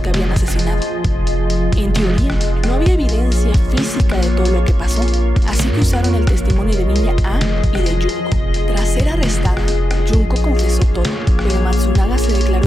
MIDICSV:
0, 0, Header, 1, 4, 480
1, 0, Start_track
1, 0, Key_signature, -4, "minor"
1, 0, Tempo, 454545
1, 1104, Time_signature, 4, 2, 24, 8
1, 13367, End_track
2, 0, Start_track
2, 0, Title_t, "Ambient pad"
2, 0, Program_c, 0, 92
2, 0, Note_on_c, 0, 53, 83
2, 0, Note_on_c, 0, 65, 76
2, 0, Note_on_c, 0, 68, 78
2, 0, Note_on_c, 0, 75, 92
2, 2984, Note_off_c, 0, 53, 0
2, 2984, Note_off_c, 0, 75, 0
2, 2985, Note_off_c, 0, 65, 0
2, 3024, Note_on_c, 0, 58, 84
2, 3024, Note_on_c, 0, 65, 76
2, 3024, Note_on_c, 0, 73, 92
2, 4900, Note_off_c, 0, 68, 0
2, 4941, Note_on_c, 0, 70, 77
2, 6825, Note_off_c, 0, 58, 0
2, 6825, Note_off_c, 0, 73, 0
2, 6843, Note_off_c, 0, 70, 0
2, 6860, Note_on_c, 0, 68, 75
2, 6861, Note_on_c, 0, 53, 83
2, 6862, Note_on_c, 0, 75, 92
2, 10664, Note_off_c, 0, 53, 0
2, 10664, Note_off_c, 0, 75, 0
2, 10705, Note_on_c, 0, 58, 86
2, 10705, Note_on_c, 0, 73, 88
2, 13367, Note_off_c, 0, 58, 0
2, 13367, Note_off_c, 0, 65, 0
2, 13367, Note_off_c, 0, 68, 0
2, 13367, Note_off_c, 0, 73, 0
2, 13367, End_track
3, 0, Start_track
3, 0, Title_t, "808-style bass"
3, 0, Program_c, 1, 38
3, 0, Note_on_c, 1, 29, 111
3, 363, Note_off_c, 1, 29, 0
3, 382, Note_on_c, 1, 29, 108
3, 843, Note_off_c, 1, 29, 0
3, 1102, Note_on_c, 1, 29, 110
3, 1794, Note_off_c, 1, 29, 0
3, 1821, Note_on_c, 1, 29, 111
3, 2283, Note_off_c, 1, 29, 0
3, 2302, Note_on_c, 1, 29, 106
3, 2994, Note_off_c, 1, 29, 0
3, 3023, Note_on_c, 1, 34, 109
3, 3714, Note_off_c, 1, 34, 0
3, 3741, Note_on_c, 1, 34, 112
3, 3972, Note_off_c, 1, 34, 0
3, 4222, Note_on_c, 1, 34, 104
3, 4914, Note_off_c, 1, 34, 0
3, 4944, Note_on_c, 1, 34, 101
3, 5635, Note_off_c, 1, 34, 0
3, 5663, Note_on_c, 1, 34, 112
3, 6024, Note_on_c, 1, 46, 101
3, 6040, Note_off_c, 1, 34, 0
3, 6138, Note_off_c, 1, 46, 0
3, 6143, Note_on_c, 1, 41, 115
3, 6505, Note_on_c, 1, 37, 106
3, 6521, Note_off_c, 1, 41, 0
3, 6618, Note_off_c, 1, 37, 0
3, 6624, Note_on_c, 1, 34, 102
3, 6854, Note_off_c, 1, 34, 0
3, 6863, Note_on_c, 1, 29, 101
3, 7224, Note_on_c, 1, 36, 98
3, 7240, Note_off_c, 1, 29, 0
3, 7404, Note_on_c, 1, 29, 101
3, 7420, Note_off_c, 1, 36, 0
3, 7575, Note_off_c, 1, 29, 0
3, 7584, Note_on_c, 1, 29, 110
3, 8044, Note_off_c, 1, 29, 0
3, 8064, Note_on_c, 1, 29, 110
3, 8524, Note_off_c, 1, 29, 0
3, 8783, Note_on_c, 1, 29, 102
3, 9474, Note_off_c, 1, 29, 0
3, 9501, Note_on_c, 1, 29, 113
3, 9963, Note_off_c, 1, 29, 0
3, 9982, Note_on_c, 1, 29, 104
3, 10674, Note_off_c, 1, 29, 0
3, 10702, Note_on_c, 1, 34, 107
3, 11394, Note_off_c, 1, 34, 0
3, 11422, Note_on_c, 1, 34, 110
3, 11653, Note_off_c, 1, 34, 0
3, 11902, Note_on_c, 1, 34, 109
3, 12594, Note_off_c, 1, 34, 0
3, 12624, Note_on_c, 1, 34, 106
3, 13315, Note_off_c, 1, 34, 0
3, 13367, End_track
4, 0, Start_track
4, 0, Title_t, "Drums"
4, 146, Note_on_c, 9, 42, 85
4, 150, Note_on_c, 9, 38, 117
4, 251, Note_off_c, 9, 42, 0
4, 255, Note_off_c, 9, 38, 0
4, 382, Note_on_c, 9, 36, 116
4, 383, Note_on_c, 9, 42, 80
4, 488, Note_off_c, 9, 36, 0
4, 489, Note_off_c, 9, 42, 0
4, 507, Note_on_c, 9, 37, 99
4, 613, Note_off_c, 9, 37, 0
4, 623, Note_on_c, 9, 42, 98
4, 729, Note_off_c, 9, 42, 0
4, 864, Note_on_c, 9, 42, 75
4, 970, Note_off_c, 9, 42, 0
4, 1103, Note_on_c, 9, 36, 117
4, 1103, Note_on_c, 9, 42, 77
4, 1208, Note_off_c, 9, 36, 0
4, 1209, Note_off_c, 9, 42, 0
4, 1341, Note_on_c, 9, 42, 70
4, 1446, Note_off_c, 9, 42, 0
4, 1583, Note_on_c, 9, 42, 77
4, 1689, Note_off_c, 9, 42, 0
4, 1821, Note_on_c, 9, 36, 102
4, 1822, Note_on_c, 9, 42, 75
4, 1927, Note_off_c, 9, 36, 0
4, 1927, Note_off_c, 9, 42, 0
4, 2064, Note_on_c, 9, 42, 84
4, 2068, Note_on_c, 9, 38, 117
4, 2170, Note_off_c, 9, 42, 0
4, 2174, Note_off_c, 9, 38, 0
4, 2302, Note_on_c, 9, 36, 107
4, 2302, Note_on_c, 9, 42, 80
4, 2408, Note_off_c, 9, 36, 0
4, 2408, Note_off_c, 9, 42, 0
4, 2425, Note_on_c, 9, 37, 97
4, 2531, Note_off_c, 9, 37, 0
4, 2543, Note_on_c, 9, 42, 95
4, 2648, Note_off_c, 9, 42, 0
4, 2782, Note_on_c, 9, 42, 76
4, 2785, Note_on_c, 9, 37, 85
4, 2888, Note_off_c, 9, 42, 0
4, 2890, Note_off_c, 9, 37, 0
4, 3023, Note_on_c, 9, 36, 114
4, 3023, Note_on_c, 9, 42, 75
4, 3128, Note_off_c, 9, 36, 0
4, 3128, Note_off_c, 9, 42, 0
4, 3261, Note_on_c, 9, 42, 71
4, 3366, Note_off_c, 9, 42, 0
4, 3504, Note_on_c, 9, 42, 73
4, 3610, Note_off_c, 9, 42, 0
4, 3741, Note_on_c, 9, 42, 75
4, 3742, Note_on_c, 9, 36, 102
4, 3847, Note_off_c, 9, 36, 0
4, 3847, Note_off_c, 9, 42, 0
4, 3984, Note_on_c, 9, 42, 87
4, 3988, Note_on_c, 9, 38, 118
4, 4090, Note_off_c, 9, 42, 0
4, 4094, Note_off_c, 9, 38, 0
4, 4222, Note_on_c, 9, 36, 113
4, 4222, Note_on_c, 9, 42, 77
4, 4328, Note_off_c, 9, 36, 0
4, 4328, Note_off_c, 9, 42, 0
4, 4345, Note_on_c, 9, 37, 97
4, 4451, Note_off_c, 9, 37, 0
4, 4462, Note_on_c, 9, 42, 95
4, 4568, Note_off_c, 9, 42, 0
4, 4703, Note_on_c, 9, 42, 77
4, 4809, Note_off_c, 9, 42, 0
4, 4942, Note_on_c, 9, 42, 71
4, 4943, Note_on_c, 9, 36, 115
4, 5048, Note_off_c, 9, 42, 0
4, 5049, Note_off_c, 9, 36, 0
4, 5182, Note_on_c, 9, 42, 60
4, 5241, Note_off_c, 9, 42, 0
4, 5241, Note_on_c, 9, 42, 59
4, 5301, Note_off_c, 9, 42, 0
4, 5301, Note_on_c, 9, 42, 55
4, 5363, Note_off_c, 9, 42, 0
4, 5363, Note_on_c, 9, 42, 55
4, 5423, Note_off_c, 9, 42, 0
4, 5423, Note_on_c, 9, 42, 70
4, 5529, Note_off_c, 9, 42, 0
4, 5662, Note_on_c, 9, 36, 99
4, 5664, Note_on_c, 9, 42, 49
4, 5723, Note_off_c, 9, 42, 0
4, 5723, Note_on_c, 9, 42, 56
4, 5768, Note_off_c, 9, 36, 0
4, 5783, Note_off_c, 9, 42, 0
4, 5783, Note_on_c, 9, 42, 70
4, 5842, Note_off_c, 9, 42, 0
4, 5842, Note_on_c, 9, 42, 82
4, 5904, Note_off_c, 9, 42, 0
4, 5904, Note_on_c, 9, 42, 86
4, 5908, Note_on_c, 9, 38, 127
4, 6010, Note_off_c, 9, 42, 0
4, 6014, Note_off_c, 9, 38, 0
4, 6143, Note_on_c, 9, 36, 113
4, 6143, Note_on_c, 9, 42, 81
4, 6248, Note_off_c, 9, 36, 0
4, 6248, Note_off_c, 9, 42, 0
4, 6266, Note_on_c, 9, 37, 98
4, 6372, Note_off_c, 9, 37, 0
4, 6381, Note_on_c, 9, 42, 94
4, 6487, Note_off_c, 9, 42, 0
4, 6623, Note_on_c, 9, 42, 74
4, 6624, Note_on_c, 9, 36, 94
4, 6625, Note_on_c, 9, 37, 91
4, 6728, Note_off_c, 9, 42, 0
4, 6729, Note_off_c, 9, 36, 0
4, 6731, Note_off_c, 9, 37, 0
4, 6863, Note_on_c, 9, 42, 71
4, 6864, Note_on_c, 9, 36, 111
4, 6969, Note_off_c, 9, 42, 0
4, 6970, Note_off_c, 9, 36, 0
4, 7102, Note_on_c, 9, 42, 69
4, 7207, Note_off_c, 9, 42, 0
4, 7346, Note_on_c, 9, 42, 77
4, 7452, Note_off_c, 9, 42, 0
4, 7583, Note_on_c, 9, 36, 105
4, 7584, Note_on_c, 9, 42, 78
4, 7689, Note_off_c, 9, 36, 0
4, 7689, Note_off_c, 9, 42, 0
4, 7825, Note_on_c, 9, 42, 85
4, 7829, Note_on_c, 9, 38, 126
4, 7930, Note_off_c, 9, 42, 0
4, 7934, Note_off_c, 9, 38, 0
4, 8063, Note_on_c, 9, 36, 112
4, 8063, Note_on_c, 9, 42, 79
4, 8168, Note_off_c, 9, 36, 0
4, 8169, Note_off_c, 9, 42, 0
4, 8186, Note_on_c, 9, 37, 99
4, 8291, Note_off_c, 9, 37, 0
4, 8303, Note_on_c, 9, 42, 95
4, 8408, Note_off_c, 9, 42, 0
4, 8543, Note_on_c, 9, 42, 77
4, 8649, Note_off_c, 9, 42, 0
4, 8782, Note_on_c, 9, 42, 71
4, 8783, Note_on_c, 9, 36, 116
4, 8888, Note_off_c, 9, 42, 0
4, 8889, Note_off_c, 9, 36, 0
4, 9021, Note_on_c, 9, 42, 70
4, 9126, Note_off_c, 9, 42, 0
4, 9264, Note_on_c, 9, 42, 74
4, 9370, Note_off_c, 9, 42, 0
4, 9500, Note_on_c, 9, 42, 76
4, 9501, Note_on_c, 9, 36, 102
4, 9605, Note_off_c, 9, 42, 0
4, 9607, Note_off_c, 9, 36, 0
4, 9744, Note_on_c, 9, 42, 87
4, 9748, Note_on_c, 9, 38, 126
4, 9850, Note_off_c, 9, 42, 0
4, 9854, Note_off_c, 9, 38, 0
4, 9982, Note_on_c, 9, 36, 109
4, 9982, Note_on_c, 9, 42, 78
4, 10087, Note_off_c, 9, 36, 0
4, 10088, Note_off_c, 9, 42, 0
4, 10104, Note_on_c, 9, 37, 94
4, 10210, Note_off_c, 9, 37, 0
4, 10222, Note_on_c, 9, 42, 97
4, 10327, Note_off_c, 9, 42, 0
4, 10461, Note_on_c, 9, 42, 73
4, 10464, Note_on_c, 9, 37, 88
4, 10567, Note_off_c, 9, 42, 0
4, 10570, Note_off_c, 9, 37, 0
4, 10701, Note_on_c, 9, 42, 71
4, 10702, Note_on_c, 9, 36, 109
4, 10806, Note_off_c, 9, 42, 0
4, 10808, Note_off_c, 9, 36, 0
4, 10940, Note_on_c, 9, 42, 69
4, 11046, Note_off_c, 9, 42, 0
4, 11183, Note_on_c, 9, 42, 71
4, 11288, Note_off_c, 9, 42, 0
4, 11421, Note_on_c, 9, 42, 76
4, 11422, Note_on_c, 9, 36, 99
4, 11527, Note_off_c, 9, 36, 0
4, 11527, Note_off_c, 9, 42, 0
4, 11665, Note_on_c, 9, 42, 88
4, 11669, Note_on_c, 9, 38, 118
4, 11770, Note_off_c, 9, 42, 0
4, 11774, Note_off_c, 9, 38, 0
4, 11903, Note_on_c, 9, 36, 116
4, 11903, Note_on_c, 9, 42, 77
4, 12008, Note_off_c, 9, 36, 0
4, 12009, Note_off_c, 9, 42, 0
4, 12026, Note_on_c, 9, 37, 99
4, 12132, Note_off_c, 9, 37, 0
4, 12144, Note_on_c, 9, 42, 96
4, 12249, Note_off_c, 9, 42, 0
4, 12384, Note_on_c, 9, 42, 75
4, 12490, Note_off_c, 9, 42, 0
4, 12622, Note_on_c, 9, 42, 75
4, 12624, Note_on_c, 9, 36, 115
4, 12728, Note_off_c, 9, 42, 0
4, 12729, Note_off_c, 9, 36, 0
4, 12862, Note_on_c, 9, 42, 58
4, 12923, Note_off_c, 9, 42, 0
4, 12923, Note_on_c, 9, 42, 58
4, 12982, Note_off_c, 9, 42, 0
4, 12982, Note_on_c, 9, 42, 55
4, 13042, Note_off_c, 9, 42, 0
4, 13042, Note_on_c, 9, 42, 57
4, 13103, Note_off_c, 9, 42, 0
4, 13103, Note_on_c, 9, 42, 73
4, 13209, Note_off_c, 9, 42, 0
4, 13367, End_track
0, 0, End_of_file